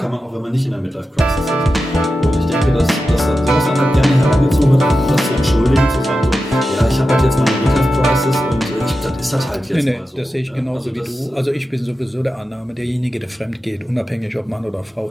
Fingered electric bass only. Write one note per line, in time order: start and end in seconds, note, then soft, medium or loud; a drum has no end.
1.19 1.39 E1 loud
1.66 1.73 E1 medium
1.76 muted fingered electric bass stroke soft
1.94 2.01 E2 loud
2.23 2.30 D2 medium
2.33 2.46 E2 loud
2.62 muted fingered electric bass stroke soft
2.80 2.87 E2 loud
3.08 3.15 E2 loud
3.19 3.59 D2 loud
3.94 4.02 D2 medium
4.23 4.30 D3 loud
4.52 4.59 D2 medium
4.62 4.75 D3 loud
4.90 muted fingered electric bass stroke soft
5.09 5.16 D3 medium
5.38 5.45 D2 medium
5.47 5.60 A#1 medium
5.66 5.73 B1 medium
5.76 5.96 C2 loud
6.23 6.30 C2 medium
6.52 6.59 C3 loud
6.81 6.87 A2 medium
6.90 7.03 C3 loud
7.19 muted fingered electric bass stroke soft
7.38 7.45 C3 medium
7.66 7.73 C3 loud
7.76 8.17 B1 loud
8.52 8.59 B1 medium
8.62 muted fingered electric bass stroke soft
8.81 8.88 B2 loud
9.09 9.16 B1 medium
9.19 9.32 B2 medium
9.48 muted fingered electric bass stroke soft
9.66 9.73 B2 loud
9.95 10.02 B1 medium
10.04 10.18 A1 medium
10.23 10.30 A#1 medium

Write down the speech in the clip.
kann man auch, wenn man nicht in der Midlife Crisis ist. Und ich denke, dass, dass da sowas dann halt gerne herangezogen wird, um das zu entschuldigen, zu sagen so, ja, ich habe halt jetzt meine Midlife Crisis und äh, ich, das ist das halt jetzt Nee, nee, mal so. das sehe ich Ja, genauso also wie du. Also ich bin sowieso der Annahme, derjenige, der fremd geht, unabhängig ob Mann oder Frau,